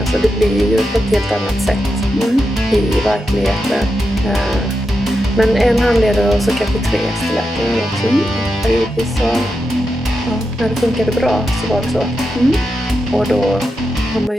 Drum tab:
RD |x-x-x-x-x-x-x-x-|x-x-x-x-x-x-x-x-|x-x-x-x---------|x-x-x-x-x-x-x-x-|
SD |----o-------o---|----o-------o---|----o---o-------|----o-------o---|
T1 |----------------|----------------|----------oo----|----------------|
T2 |----------------|----------------|------------o---|----------------|
FT |----------------|----------------|--------------oo|----------------|
BD |oooo-oo-oooo-ooo|o-oo-ooooo-o-ooo|oooo-oo---------|o--o----o-------|

RD |x-x-x-x-x-x-x-x-|
SD |----o-------o---|
T1 |----------------|
T2 |----------------|
FT |----------------|
BD |o-----o-o-----o-|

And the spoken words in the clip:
Alltså det blir ju på ett helt annat sätt Mm. i verkligheten. Eh, Men en handledare och så kanske tre ST-läkare då. Så Mm. periodvis så, ja, när det funkade bra så var det så. Mm. Och då har man